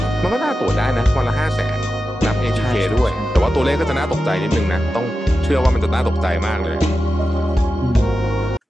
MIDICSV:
0, 0, Header, 1, 6, 480
1, 0, Start_track
1, 0, Tempo, 765209
1, 2106, Time_signature, 12, 3, 24, 8
1, 5377, End_track
2, 0, Start_track
2, 0, Title_t, "Harmonica"
2, 0, Program_c, 0, 22
2, 0, Note_on_c, 0, 75, 88
2, 405, Note_off_c, 0, 75, 0
2, 433, Note_on_c, 0, 75, 87
2, 1364, Note_off_c, 0, 75, 0
2, 1399, Note_on_c, 0, 75, 80
2, 1883, Note_on_c, 0, 72, 67
2, 1893, Note_off_c, 0, 75, 0
2, 2114, Note_off_c, 0, 72, 0
2, 2123, Note_on_c, 0, 70, 78
2, 2449, Note_off_c, 0, 70, 0
2, 2449, Note_on_c, 0, 68, 78
2, 2569, Note_off_c, 0, 68, 0
2, 2608, Note_on_c, 0, 70, 70
2, 2859, Note_on_c, 0, 73, 69
2, 2868, Note_off_c, 0, 70, 0
2, 3802, Note_off_c, 0, 73, 0
2, 5020, Note_on_c, 0, 70, 81
2, 5377, Note_off_c, 0, 70, 0
2, 5377, End_track
3, 0, Start_track
3, 0, Title_t, "Grand piano"
3, 0, Program_c, 1, 0
3, 0, Note_on_c, 1, 66, 49
3, 0, Note_on_c, 1, 70, 43
3, 0, Note_on_c, 1, 72, 43
3, 0, Note_on_c, 1, 75, 51
3, 2079, Note_off_c, 1, 66, 0
3, 2080, Note_off_c, 1, 70, 0
3, 2086, Note_off_c, 1, 72, 0
3, 2086, Note_off_c, 1, 75, 0
3, 2096, Note_on_c, 1, 65, 48
3, 2104, Note_on_c, 1, 55, 46
3, 2107, Note_on_c, 1, 70, 40
3, 2110, Note_on_c, 1, 73, 54
3, 4510, Note_on_c, 1, 75, 48
3, 4731, Note_off_c, 1, 75, 0
3, 4747, Note_on_c, 1, 80, 50
3, 4956, Note_off_c, 1, 65, 0
3, 4960, Note_off_c, 1, 55, 0
3, 4962, Note_off_c, 1, 70, 0
3, 4963, Note_off_c, 1, 73, 0
3, 4970, Note_off_c, 1, 80, 0
3, 4992, Note_on_c, 1, 63, 45
3, 4993, Note_on_c, 1, 66, 44
3, 4999, Note_on_c, 1, 58, 40
3, 5008, Note_on_c, 1, 72, 51
3, 5377, Note_off_c, 1, 58, 0
3, 5377, Note_off_c, 1, 63, 0
3, 5377, Note_off_c, 1, 66, 0
3, 5377, Note_off_c, 1, 72, 0
3, 5377, End_track
4, 0, Start_track
4, 0, Title_t, "Tonewheel organ"
4, 0, Program_c, 2, 16
4, 0, Note_on_c, 2, 58, 60
4, 0, Note_on_c, 2, 60, 58
4, 0, Note_on_c, 2, 66, 53
4, 2079, Note_off_c, 2, 58, 0
4, 2079, Note_off_c, 2, 60, 0
4, 2081, Note_off_c, 2, 66, 0
4, 2109, Note_on_c, 2, 61, 58
4, 2112, Note_on_c, 2, 65, 54
4, 2114, Note_on_c, 2, 55, 54
4, 4963, Note_off_c, 2, 61, 0
4, 4964, Note_off_c, 2, 65, 0
4, 4965, Note_off_c, 2, 55, 0
4, 4990, Note_on_c, 2, 60, 52
4, 4992, Note_on_c, 2, 58, 53
4, 4993, Note_on_c, 2, 66, 55
4, 5377, Note_off_c, 2, 58, 0
4, 5377, Note_off_c, 2, 60, 0
4, 5377, Note_off_c, 2, 66, 0
4, 5377, End_track
5, 0, Start_track
5, 0, Title_t, "Fingered electric bass"
5, 0, Program_c, 3, 33
5, 0, Note_on_c, 3, 32, 75
5, 166, Note_off_c, 3, 32, 0
5, 426, Note_on_c, 3, 32, 72
5, 647, Note_off_c, 3, 32, 0
5, 665, Note_on_c, 3, 32, 90
5, 1360, Note_off_c, 3, 32, 0
5, 1387, Note_on_c, 3, 32, 84
5, 2081, Note_off_c, 3, 32, 0
5, 2108, Note_on_c, 3, 39, 71
5, 2562, Note_off_c, 3, 39, 0
5, 2594, Note_on_c, 3, 51, 74
5, 2811, Note_off_c, 3, 51, 0
5, 2835, Note_on_c, 3, 39, 72
5, 3052, Note_off_c, 3, 39, 0
5, 3306, Note_on_c, 3, 39, 69
5, 3526, Note_off_c, 3, 39, 0
5, 3547, Note_on_c, 3, 39, 79
5, 4241, Note_off_c, 3, 39, 0
5, 4271, Note_on_c, 3, 39, 79
5, 4963, Note_off_c, 3, 39, 0
5, 4987, Note_on_c, 3, 32, 78
5, 5377, Note_off_c, 3, 32, 0
5, 5377, End_track
6, 0, Start_track
6, 0, Title_t, "Drums"
6, 425, Note_on_c, 9, 42, 55
6, 433, Note_on_c, 9, 38, 29
6, 487, Note_off_c, 9, 42, 0
6, 496, Note_off_c, 9, 38, 0
6, 662, Note_on_c, 9, 42, 79
6, 664, Note_on_c, 9, 36, 92
6, 725, Note_off_c, 9, 42, 0
6, 727, Note_off_c, 9, 36, 0
6, 1145, Note_on_c, 9, 42, 55
6, 1207, Note_off_c, 9, 42, 0
6, 1385, Note_on_c, 9, 42, 72
6, 1393, Note_on_c, 9, 38, 97
6, 1448, Note_off_c, 9, 42, 0
6, 1456, Note_off_c, 9, 38, 0
6, 1865, Note_on_c, 9, 36, 64
6, 1865, Note_on_c, 9, 42, 51
6, 1927, Note_off_c, 9, 36, 0
6, 1928, Note_off_c, 9, 42, 0
6, 2104, Note_on_c, 9, 42, 72
6, 2105, Note_on_c, 9, 36, 100
6, 2167, Note_off_c, 9, 42, 0
6, 2168, Note_off_c, 9, 36, 0
6, 2588, Note_on_c, 9, 42, 49
6, 2650, Note_off_c, 9, 42, 0
6, 2827, Note_on_c, 9, 42, 68
6, 2835, Note_on_c, 9, 38, 88
6, 2890, Note_off_c, 9, 42, 0
6, 2898, Note_off_c, 9, 38, 0
6, 3305, Note_on_c, 9, 42, 48
6, 3306, Note_on_c, 9, 36, 69
6, 3313, Note_on_c, 9, 38, 26
6, 3367, Note_off_c, 9, 42, 0
6, 3369, Note_off_c, 9, 36, 0
6, 3376, Note_off_c, 9, 38, 0
6, 3546, Note_on_c, 9, 36, 100
6, 3546, Note_on_c, 9, 42, 65
6, 3608, Note_off_c, 9, 36, 0
6, 3609, Note_off_c, 9, 42, 0
6, 4027, Note_on_c, 9, 42, 47
6, 4090, Note_off_c, 9, 42, 0
6, 4268, Note_on_c, 9, 42, 70
6, 4276, Note_on_c, 9, 38, 91
6, 4331, Note_off_c, 9, 42, 0
6, 4339, Note_off_c, 9, 38, 0
6, 4747, Note_on_c, 9, 36, 69
6, 4750, Note_on_c, 9, 42, 51
6, 4810, Note_off_c, 9, 36, 0
6, 4812, Note_off_c, 9, 42, 0
6, 4988, Note_on_c, 9, 36, 92
6, 4992, Note_on_c, 9, 42, 76
6, 5050, Note_off_c, 9, 36, 0
6, 5054, Note_off_c, 9, 42, 0
6, 5377, End_track
0, 0, End_of_file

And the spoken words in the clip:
มันก็น่าตรวจได้นะ วันละห้าแสน นับ ATK ใช่ใช่ด้วยใช่แต่ว่าตัวเลขก็จะน่าตกใจนิดนึงนะ ต้อง เชื่อว่ามันจะน่าตกใจมากเลยอะอืม